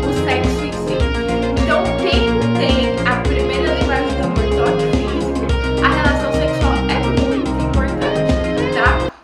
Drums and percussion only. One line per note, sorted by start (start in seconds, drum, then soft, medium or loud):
0.03 closed hi-hat medium
0.16 closed hi-hat medium
0.30 closed hi-hat medium
0.44 kick loud
0.44 snare loud
0.44 closed hi-hat loud
0.59 closed hi-hat medium
0.72 closed hi-hat medium
0.87 closed hi-hat medium
1.00 kick loud
1.00 closed hi-hat loud
1.14 closed hi-hat medium
1.28 closed hi-hat medium
1.42 closed hi-hat medium
1.57 kick loud
1.57 snare loud
1.57 closed hi-hat loud
1.71 closed hi-hat medium
1.85 closed hi-hat medium
1.98 closed hi-hat medium
2.12 kick loud
2.12 snare medium
2.12 closed hi-hat loud
2.27 closed hi-hat medium
2.41 closed hi-hat medium
2.55 closed hi-hat medium
2.69 kick loud
2.69 snare loud
2.69 closed hi-hat loud
2.83 closed hi-hat medium
2.97 closed hi-hat medium
3.11 closed hi-hat medium
3.25 kick loud
3.25 closed hi-hat loud
3.39 closed hi-hat medium
3.53 closed hi-hat medium
3.67 closed hi-hat medium
3.81 kick loud
3.81 snare loud
3.81 closed hi-hat medium
3.96 closed hi-hat medium
4.10 closed hi-hat medium
4.23 closed hi-hat medium
4.36 kick loud
4.36 closed hi-hat loud
4.52 closed hi-hat medium
4.66 closed hi-hat medium
4.79 closed hi-hat medium
4.93 kick loud
4.93 snare loud
4.93 closed hi-hat medium
5.08 closed hi-hat medium
5.21 closed hi-hat medium
5.35 closed hi-hat medium
5.49 kick loud
5.49 closed hi-hat loud
5.64 closed hi-hat medium
5.77 closed hi-hat medium
5.92 closed hi-hat medium
6.05 kick loud
6.05 snare loud
6.05 closed hi-hat loud
6.20 closed hi-hat medium
6.34 closed hi-hat medium
6.48 closed hi-hat medium
6.61 kick loud
6.61 snare medium
6.61 closed hi-hat loud
6.75 closed hi-hat medium
6.89 closed hi-hat medium
7.03 closed hi-hat medium
7.17 kick loud
7.17 snare loud
7.17 closed hi-hat loud
7.31 closed hi-hat medium
7.46 closed hi-hat medium
7.60 closed hi-hat medium
7.74 kick loud
7.74 closed hi-hat medium
7.88 closed hi-hat medium
8.01 closed hi-hat medium
8.15 closed hi-hat medium
8.29 kick loud
8.29 snare loud
8.29 closed hi-hat loud
8.44 closed hi-hat medium
8.58 closed hi-hat medium
8.72 closed hi-hat medium
8.86 kick loud
8.86 closed hi-hat loud
9.00 closed hi-hat medium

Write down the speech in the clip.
O sexo em si. Então, quem tem a primeira linguagem do amor, toque físico, a relação sexual é muito importante, tá?